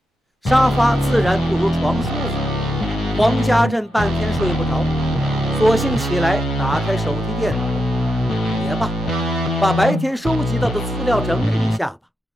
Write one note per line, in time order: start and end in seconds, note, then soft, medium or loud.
0.46 1.22 C#1 medium
0.46 1.24 C#2 medium
1.25 1.99 E1 loud
1.25 2.02 E2 loud
2.03 2.77 C#1 medium
2.03 2.80 C#2 loud
2.81 3.18 G#1 medium
2.81 3.20 G#2 medium
3.21 3.57 A1 medium
3.21 3.59 A2 loud
4.00 4.36 E1 medium
4.00 4.38 E2 loud
4.39 5.13 D#1 medium
4.39 5.16 D#2 loud
5.16 5.91 C#1 medium
5.16 5.94 C#2 loud
5.94 6.69 C#2 medium
5.94 6.72 C#3 loud
6.73 7.47 A1 medium
6.73 7.50 A2 medium
7.51 8.26 B1 loud
7.51 8.28 B2 loud
8.30 9.04 A1 medium
8.30 9.07 A2 loud
9.07 9.44 E2 medium
9.07 9.46 E3 medium
9.46 9.83 E2 medium
9.46 9.85 E3 loud
10.25 10.62 B1 loud
10.25 10.63 B2 loud
10.64 11.39 B1 loud
10.64 11.42 B2 loud
11.43 11.79 A1 medium
11.43 11.79 A2 loud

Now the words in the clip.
沙发自然不如床舒服，黄家镇半天睡不着，索性起来打开手提电脑，也罢，把白天收集到的资料整理一下吧，